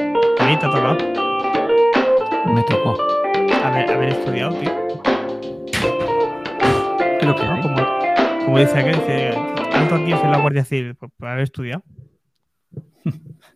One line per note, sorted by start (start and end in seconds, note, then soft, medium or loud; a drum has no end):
0.00 0.18 C2 loud
0.00 0.28 C3 medium
0.00 0.28 A#3 medium
0.00 0.14 D4 medium
0.00 0.28 D4 medium
0.00 0.29 E4 medium
0.00 0.29 C5 medium
0.15 0.40 A#4 medium
0.22 kick medium
0.22 closed hi-hat medium
0.22 shaker soft
0.36 0.72 C3 medium
0.36 0.72 A#3 medium
0.36 0.72 D4 medium
0.36 0.72 E4 medium
0.36 0.65 A4 medium
0.36 0.72 C5 medium
0.36 finger snap medium
0.36 closed hi-hat medium
0.36 shaker medium
0.40 snare loud
0.40 clap medium
0.60 closed hi-hat soft
0.60 shaker soft
0.66 0.91 G4 medium
0.75 2.11 C3 medium
0.75 2.11 A#3 medium
0.75 2.11 D4 medium
0.75 0.96 E4 medium
0.75 2.11 E4 medium
0.75 0.96 A#4 medium
0.75 0.85 B4 medium
0.75 0.97 D5 medium
0.75 muted fingered electric bass stroke soft
0.75 closed hi-hat medium
0.75 shaker soft
0.85 2.15 C5 medium
0.92 1.17 F4 medium
0.99 1.74 G1 medium
0.99 kick medium
0.99 closed hi-hat soft
0.99 shaker soft
1.14 1.43 G4 medium
1.14 muted hollow-body jazz guitar stroke soft
1.14 closed hi-hat medium
1.14 shaker medium
1.39 snare soft
1.39 closed hi-hat soft
1.39 shaker soft
1.44 1.67 G4 medium
1.53 1.65 D#4 medium
1.53 1.79 A#4 medium
1.53 1.80 D5 medium
1.53 kick medium
1.53 closed hi-hat medium
1.53 shaker soft
1.65 1.79 E4 medium
1.69 1.95 A#4 medium
1.77 closed hi-hat soft
1.77 shaker soft
1.93 2.20 C5 medium
1.93 finger snap medium
1.93 muted fingered electric bass stroke soft
1.93 snare loud
1.93 clap medium
1.93 closed hi-hat medium
1.93 shaker medium
2.17 2.31 A1 medium
2.17 closed hi-hat soft
2.17 shaker soft
2.21 2.44 A4 medium
2.31 2.52 E4 medium
2.31 2.53 A#4 medium
2.31 2.53 D5 medium
2.31 closed hi-hat medium
2.31 shaker soft
2.48 2.70 A#4 medium
2.56 2.70 G#1 medium
2.56 closed hi-hat soft
2.56 shaker soft
2.70 2.93 G1 medium
2.70 3.39 G3 medium
2.70 3.39 D4 medium
2.70 3.40 F4 medium
2.70 3.40 A4 medium
2.70 3.40 C5 medium
2.70 2.96 C5 loud
2.70 kick loud
2.70 closed hi-hat medium
2.70 shaker medium
2.95 closed hi-hat soft
2.95 shaker soft
2.99 3.25 D5 loud
3.09 muted fingered electric bass stroke soft
3.09 closed hi-hat medium
3.24 3.50 G4 medium
3.34 3.48 G2 medium
3.34 kick medium
3.34 closed hi-hat medium
3.34 shaker soft
3.48 3.83 G3 medium
3.48 3.83 D4 medium
3.48 3.84 F4 medium
3.48 3.76 A4 medium
3.48 3.84 A4 medium
3.48 3.84 D5 medium
3.48 finger snap medium
3.48 muted fingered electric bass stroke soft
3.48 closed hi-hat medium
3.48 shaker medium
3.52 snare loud
3.52 clap medium
3.72 4.09 D2 medium
3.72 4.88 F4 medium
3.72 closed hi-hat soft
3.72 shaker soft
3.87 5.05 G3 medium
3.87 5.05 D4 medium
3.87 4.08 F4 medium
3.87 5.05 F4 medium
3.87 4.08 A4 medium
3.87 5.05 A4 medium
3.87 4.09 C5 medium
3.87 5.05 C5 medium
3.87 closed hi-hat medium
3.87 shaker soft
4.11 kick medium
4.11 closed hi-hat soft
4.11 shaker soft
4.15 snare soft
4.26 4.62 G2 medium
4.26 muted hollow-body jazz guitar stroke soft
4.26 closed hi-hat medium
4.26 shaker medium
4.51 snare soft
4.51 closed hi-hat soft
4.51 shaker soft
4.64 5.01 G1 medium
4.64 4.91 F4 medium
4.64 4.91 A4 medium
4.64 4.92 C5 medium
4.64 kick medium
4.64 closed hi-hat medium
4.64 shaker soft
4.89 closed hi-hat soft
4.89 shaker soft
5.04 5.40 A1 medium
5.04 5.73 A2 medium
5.04 5.73 A3 medium
5.04 5.74 C#4 medium
5.04 5.74 F4 medium
5.04 5.74 G4 medium
5.04 5.74 C5 loud
5.04 finger snap medium
5.04 snare loud
5.04 clap loud
5.04 closed hi-hat medium
5.04 shaker medium
5.29 closed hi-hat soft
5.29 shaker soft
5.42 5.66 D#2 medium
5.42 closed hi-hat medium
5.42 shaker soft
5.67 closed hi-hat soft
5.67 shaker soft
5.81 6.42 D2 medium
5.81 10.49 C3 medium
5.81 6.51 D3 medium
5.81 8.90 F3 medium
5.81 10.49 D4 medium
5.81 6.51 D4 medium
5.81 6.51 E4 medium
5.81 6.52 F4 medium
5.81 5.92 A#4 medium
5.81 6.06 C5 medium
5.81 10.49 E5 medium
5.81 kick medium
5.81 closed hi-hat medium
5.81 shaker medium
5.91 6.55 C5 medium
6.05 6.23 A#4 loud
6.05 closed hi-hat soft
6.05 shaker soft
6.20 6.61 A4 loud
6.20 closed hi-hat medium
6.45 kick medium
6.45 closed hi-hat medium
6.45 shaker soft
6.59 6.95 D3 medium
6.59 6.95 D4 medium
6.59 6.95 E4 medium
6.59 6.95 F4 medium
6.59 7.01 G4 medium
6.59 6.96 A4 medium
6.59 finger snap medium
6.59 closed hi-hat medium
6.59 shaker medium
6.64 snare medium
6.64 clap medium
6.84 closed hi-hat soft
6.84 shaker soft
6.98 8.34 D3 medium
6.98 8.34 D4 medium
6.98 8.34 E4 medium
6.98 7.20 F4 medium
6.98 7.25 F4 loud
6.98 8.34 F4 medium
6.98 7.20 C5 medium
6.98 8.35 C5 medium
6.98 7.20 E5 medium
6.98 muted fingered electric bass stroke soft
6.98 closed hi-hat medium
6.98 shaker soft
7.22 7.97 A1 medium
7.22 kick medium
7.22 closed hi-hat soft
7.22 shaker soft
7.26 7.40 E4 medium
7.37 7.79 A4 loud
7.37 muted hollow-body jazz guitar stroke soft
7.37 closed hi-hat medium
7.37 shaker medium
7.62 closed hi-hat soft
7.62 shaker soft
7.76 8.02 F4 medium
7.76 8.03 C5 medium
7.76 8.03 E5 medium
7.76 kick medium
7.76 closed hi-hat medium
7.76 shaker soft
7.80 8.03 G4 medium
8.00 8.19 F4 medium
8.00 closed hi-hat soft
8.00 shaker soft
8.16 8.58 E4 medium
8.16 finger snap medium
8.16 muted fingered electric bass stroke soft
8.16 snare loud
8.16 clap medium
8.16 closed hi-hat medium
8.16 shaker soft
8.40 8.54 C2 medium
8.40 closed hi-hat soft
8.40 shaker soft
8.54 8.76 F4 medium
8.54 8.76 C5 medium
8.54 8.76 E5 medium
8.54 open hi-hat soft
8.54 shaker soft
8.59 8.82 D4 medium
8.79 8.94 B1 medium
8.79 closed hi-hat soft
8.79 shaker soft
8.83 8.96 C4 medium
8.93 9.16 A#1 loud
8.93 9.63 A#2 medium
8.93 9.63 F3 medium
8.93 10.49 C4 medium
8.93 9.63 C4 medium
8.93 9.63 D4 medium
8.93 9.64 E4 medium
8.93 9.64 A4 medium
8.93 kick medium
8.93 closed hi-hat medium
8.93 shaker medium
8.97 9.32 A#3 medium
9.17 closed hi-hat soft
9.17 shaker soft
9.31 muted fingered electric bass stroke soft
9.31 closed hi-hat medium
9.36 9.60 D4 medium
9.56 9.71 A#2 medium
9.56 kick medium
9.56 closed hi-hat medium
9.56 shaker soft
9.60 9.75 E4 medium
9.71 10.06 A#2 medium
9.71 10.07 F3 medium
9.71 10.07 C4 medium
9.71 10.07 D4 medium
9.71 10.07 A4 medium
9.71 10.07 E5 medium
9.71 finger snap medium
9.71 muted fingered electric bass stroke soft
9.71 closed hi-hat medium
9.71 shaker medium
9.75 10.13 F4 medium
9.75 snare loud
9.75 clap medium
9.95 10.32 F2 medium
9.95 closed hi-hat soft
9.95 shaker soft
10.10 10.49 A#2 medium
10.10 10.49 F3 medium
10.10 10.49 C4 medium
10.10 10.49 D4 medium
10.10 10.31 E4 medium
10.10 10.49 E4 medium
10.10 10.37 G4 medium
10.10 10.32 A4 medium
10.10 10.49 D5 medium
10.10 10.32 D5 medium
10.10 closed hi-hat medium
10.10 shaker soft
10.34 kick medium
10.34 closed hi-hat soft
10.34 shaker soft
10.38 10.49 A4 medium